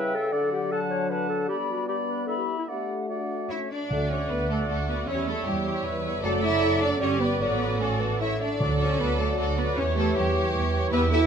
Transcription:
Already playing: C#3 G3 E4 B4 E5 G5
0.14 A4
0.32 D3 F#3 D4 A4 D5 F#5
0.52 G4
0.72 A4 F#5 A5
0.90 C#5
1.10 B4 F#5 A5
1.29 A4
1.48 G3 B3 G4 D5 B5
1.68 F#4
1.87 G4 D5 B5
2.08 B4
2.27 E4 A4 E5 B5
2.37 G4
2.58 E4
2.68 A3 D4 G4 D5 F#5
3.09 F#4 D5 F#5
3.49 C#4 E4 C#5 E5
3.70 D4 D5
3.90 D2 D3 A3 F#4 A4 D5 F#5
4.10 C#4 F#4 C#5 D5
4.29 D2 B3 D4 B4
4.49 A3 F#4 A4 D5
4.68 D2 A3 F#4 A4
4.88 B3 F#4 B4 D5
5.07 E2 G3 C#4 E4 G4 C#5 E5
5.26 A3 E4 A4 C#5
5.46 E2 G3 G4
5.66 E4 C#5
5.84 E2 B4
6.04 E4 C#5
6.23 F#1 F#3 A3 F#4 A4 D5
6.42 E4 E5
6.80 D4 D5
7.00 G1 G3 C#4 G4 C#5 D5
7.20 B3 B4
7.40 A1 F#3 B3 F#4 A4 B4 D5
7.79 A3 C#4 F#4 A4 D5
8.00 B3
8.20 A3 E4 C#5 E5
8.40 A3 D4 D5
8.60 D2 D3 F#3 F#4 A4 D5
8.79 C#4 F#4 C#5 D5
8.99 D2 B3 F#4 B4 D5
9.18 A3 F#4 A4 D5
9.37 D2 A3 F#4 A4 D5
9.57 B3 F#4 B4 D5
9.76 E2 E3 C#4 E4 G4 C#5
9.96 A3 G4 A4 C#5
10.15 E2 G3 G4 C#5
10.36 G4 C#5
10.54 E2 G4 C#5
10.75 G4 C#5
10.91 E2 B3 E4 G4 B4 E5
11.11 E4 F#4 G4 A4 E5

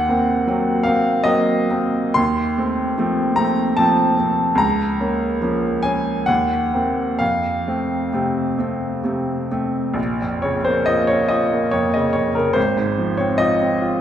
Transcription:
Already playing: D#2 F#5
0.09 A#3 C4
0.47 F#3 A#3 C4
0.83 A#3 C4 F5
1.24 F#3 A#3 C4 D#5
1.70 A#3 C4
2.14 D#2 C6
2.58 A3 C4
2.98 F3 A3 C4
3.36 A3 C4 A#5
3.77 F3 A3 C4 A5
4.19 A3 C4
4.55 C#2 A#5
5.00 A#3 C#4
5.41 F3 A#3 C#4
5.83 A#3 C#4 G#5
6.26 D#2 F#5
6.73 A#3 C4
7.19 F2 F5
7.68 A3 C4
8.13 C3 A3 C4
8.59 A3 C4
9.04 C3 A3 C4
9.52 A3 C4
9.94 A#1
10.22 F2
10.42 C#3 C#5
10.65 A#3 C5
10.86 F4 D#5
11.07 C#4 C#5
11.29 F4 D#5
11.52 A#3
11.71 F2 C#5
11.94 C#3 D#5
12.13 F2 C#5
12.35 C#3 A#4
12.53 G#1 C5
12.77 G#2
12.98 F3
13.17 C4 C#5
13.38 F4 D#5
13.62 C4
13.82 F4

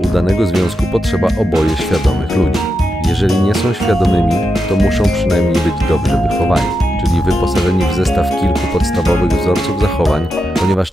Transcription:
Already playing: D#5
0.03 G#1 G#3 C4 D#4 G#4, kick, closed hi-hat
0.29 F#1 D#4, kick, closed hi-hat
0.54 G#1 C4 D#4 G#4 C5, snare, closed hi-hat
0.68 snare
0.79 G#1 C4, kick, closed hi-hat
1.04 A#3, kick, closed hi-hat
1.16 G#2
1.29 G#1, kick, closed hi-hat
1.41 D#2
1.54 C2 C4 D#4 G#4 C5 G#5, snare
1.67 snare
1.78 D2 G#3 C4 D#4 G#4, snare
1.92 snare
2.04 D#2 F#3 A#3 D#4 F#4 A#4 F#5, kick, closed hi-hat
2.29 F#3 A#3 C#4 D#4 F#4 A#4, closed hi-hat
2.42 D#2
2.54 A#3 D#4 F#4 A#4 A#5, snare, closed hi-hat
2.79 F#2 D#4 G#5, kick, closed hi-hat
2.92 D#2
3.04 A#1 F#5, kick, closed hi-hat
3.29 F2 D#3 A#3 D#4 F#4 C#5, closed hi-hat
3.54 A#3 D#4 F#4 G#4 A#4, snare, closed hi-hat
3.80 F#2 A#3 D#4 F#4 A#4 F5, open hi-hat
3.92 G1
4.05 G#1 G#3 C4 D#4 G#4 C5 F5, kick, closed hi-hat
4.30 G#3 C4 D#4 G#4 A#4 D#5, closed hi-hat
4.37 C5
4.42 G#1
4.55 C4 D#4 G#4 C5 D#5, snare, closed hi-hat
4.69 snare
4.80 C2 A#3, kick, closed hi-hat
4.92 A#1, snare
5.04 G#1 C4 C5, kick, closed hi-hat
5.30 D#2 G#3 C4 D#4 G#4 A#4, closed hi-hat
5.55 C4 D#4 G#4 C5 G#5, snare, closed hi-hat
5.80 F2 C4 D#4 G#4 C5, kick, open hi-hat
5.93 G1
6.04 G#1 G#3 C4 F4 G#4 C5, kick, closed hi-hat
6.08 F5
6.29 G#3 C4 F4 G#4 A#4, closed hi-hat
6.36 C5
6.43 G#1
6.55 C4 F4 G#4 C5 A#5, snare, closed hi-hat
6.69 snare
6.80 C2 D#4 G#5, kick, closed hi-hat
6.93 G#1
7.06 F1, kick, closed hi-hat
7.30 C2 G#3 C4 F4 G#4 A#4, closed hi-hat
7.36 C5
7.55 C4 F4 G#4 C5, snare, closed hi-hat
7.80 C#2 C4 F4 G#4 C5 F#5, closed hi-hat
7.93 C2
8.05 C#2 G#3 C#4 F4 G#4 C#5 F5, kick, closed hi-hat
8.30 G#3 C#4 F4 G#4 C#5 G#5, closed hi-hat
8.43 C#2
8.55 C#4 D#4 F4 G#4 C#5, snare, closed hi-hat
8.69 snare
8.80 F2 A#3, kick, closed hi-hat
8.93 C#2, snare
9.05 G#1 F3 G#3 C#4 G#4, kick, closed hi-hat
9.30 G#3 C#4 D#4 F4 G#4 C5, kick, closed hi-hat
9.55 C#4 F4 G#4 C#5 G#5, snare, closed hi-hat
9.80 F2 C#4 F4 G#4 C#5, kick, closed hi-hat
9.93 D2
10.05 D#2 A#3 D#4 F#4 A#4 D#5 F#5, kick, closed hi-hat
10.30 A#3 C#4 D#4 F#4 A#4 C#5, closed hi-hat
10.37 D#5
10.43 D#2
10.55 D#4 F#4 A#4 D#5 A#5, snare, closed hi-hat
10.69 snare

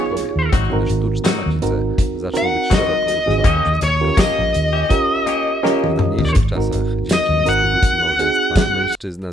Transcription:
Already playing: B3 D#4 F4 G#4 C#5
0.17 snare, closed hi-hat
0.36 D#2
0.52 G#1 F#3 C4 D#4 F#4, kick, closed hi-hat
0.72 G#1 C4 D#4 F#4 A#4
0.89 G#1, closed hi-hat
1.24 F#3 C4 D#4 F#4, snare, closed hi-hat, tambourine
1.46 D#2
1.62 G#1 C4 D#4 F#4 A#4, closed hi-hat
1.98 kick, closed hi-hat
2.33 C4 D#4 F#4 A#4 F#5, closed hi-hat
2.70 F#3 C4 D#4 F#4, kick, snare, closed hi-hat, tambourine
2.74 D#5
3.08 snare, closed hi-hat
3.26 G#1 C4 D#4 F#4 G#4, snare
3.44 D#2 A#3 C#4 G4, kick, closed hi-hat
3.66 D#2
3.81 D#2 C#5, closed hi-hat
4.01 C#4 F4 G4 A#4
4.17 A#3 C#4 G4 D#5, kick, snare, closed hi-hat, tambourine
4.39 A#1
4.54 D#2, closed hi-hat
4.73 C#4 G4
4.89 C#4 F4 G4 A#4, kick, closed hi-hat
5.26 A#3 C#4 G4, closed hi-hat
5.63 A#3 C#4 F4 G4 A#4, snare
5.84 high tom
5.99 mid tom
6.19 D#2, floor tom
6.35 G#1, kick, closed hi-hat
6.55 G#1 C4 D#4 F#4 A#4
6.72 G#1, closed hi-hat
7.09 D#5, snare, closed hi-hat, tambourine
7.29 D#2
7.45 G#1 C4 D#4 F#4 A#4 F#5, closed hi-hat
7.83 kick, closed hi-hat
8.19 C4 D#4 F#4 G#4, closed hi-hat
8.56 kick, snare, closed hi-hat, tambourine

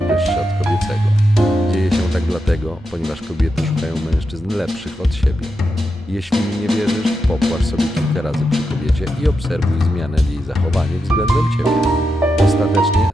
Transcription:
Already playing: F2
0.09 D#5
0.25 G2 F5, hi-hat pedal, ride
0.64 G#5, ride
0.81 G#2, ride
1.18 ride
1.36 F2 G#3 C4 D4 F4, hi-hat pedal, ride
1.73 ride
1.91 D#2, snare
2.10 snare
2.29 snare
2.47 kick, hi-hat pedal
2.85 snare
3.03 snare
3.21 snare
3.40 kick
3.57 hi-hat pedal, high tom
3.76 snare
3.94 snare
4.13 kick
4.49 snare
4.67 snare, hi-hat pedal
4.86 snare
5.05 kick
5.23 kick
5.42 snare
5.59 floor tom
5.77 snare, hi-hat pedal
6.32 snare
6.51 snare
6.69 snare
6.87 snare, hi-hat pedal
7.05 snare
7.24 kick
7.42 snare
7.60 kick
7.78 snare
7.96 hi-hat pedal, high tom
8.15 high tom
8.34 high tom
8.52 snare
8.70 mid tom
8.89 kick
9.07 hi-hat pedal, mid tom
9.26 kick
9.44 mid tom
9.62 floor tom
9.81 floor tom
10.00 floor tom
10.17 kick, hi-hat pedal
10.37 floor tom
10.55 floor tom
10.73 C3, snare, ride
11.10 D6, kick
11.28 A#2 C6, hi-hat pedal, ride
11.64 A#3 D4 D#4 G4 A5, snare, ride
11.83 D#2 A#5, ride
12.22 D5
12.38 G2 A#3 D4 D#4 G4 G5, hi-hat pedal, ride
12.75 A#5, ride
12.93 F2 A5, ride

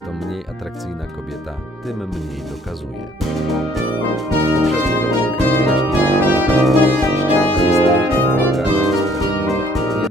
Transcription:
Already playing: G2 C4
0.20 G3 A#3 D#4 G#4, snare
0.47 A#2 A#3 G4, concert bass drum
0.74 F3 A#3 D4 F4, snare
1.02 D#2 D#4 G4, concert bass drum
1.30 G3 A#3 D#4, snare
1.56 A#1 A#3, concert bass drum
1.84 G3 G#3 A#3 D#4, snare
2.11 D#2 G3, concert bass drum, snare
2.39 G3 A#3 D#4
2.52 G#3
2.66 A#1, concert bass drum, snare
2.92 G3 A#3 D#4 G4 G5
3.20 D#2 G3 C4 D#4 A#4 D#5, concert bass drum, snare, crash
3.35 snare
3.47 G3 A#3 D#4, snare
3.74 A#1 A#3 D5 D6, concert bass drum, snare
4.02 G3 A#3 D#4 C5 C6
4.17 snare
4.28 D#2 D#4 A#4 D#5 A#5, concert bass drum, snare
4.56 G3 A#3 D#4
4.71 C5 C6
4.84 A#1 C4 G#4, concert bass drum, snare
5.10 G3 A#3 D4 D#4 A#4 A#5, snare
5.38 C2 G3 D#4 G4 C5 D#5 C6, concert bass drum, snare, crash
5.53 snare
5.66 G3 C4 D#4 A#4 A#5, snare
5.93 G1 F4 G#4 G#5, concert bass drum, snare
6.20 G3 C4 D#4 G4 G5
6.35 snare
6.47 C2 D#4 G4 D#5 G5, concert bass drum, snare
6.74 G3 C4 D#4 G#4 G#5
7.01 G1 G4 D#5 G5, concert bass drum, snare
7.28 G3 C4 D#4 G#4 G#5, snare
7.56 F2 G#3 C4 G#4 F5, concert bass drum, snare, crash
7.71 snare
7.84 G#3 C4 F4, snare
8.10 C2 C4 D#5 D#6, concert bass drum, snare
8.38 G#3 C4 F4 D5 D6
8.53 snare
8.64 G2 G3 D#4 G4 C5 D#5 C6, concert bass drum, snare
8.92 G3 A#3 D#4 A#4 A#5
9.20 G2 G4 A#4 D#5 A#5, concert bass drum, snare
9.47 G3 A#3 D#4 C5 C6, snare
9.73 A#1 G3 G4 A#4 D#5 A#5, concert bass drum, snare, crash
9.89 snare
10.01 G3 A#3 D#4, snare

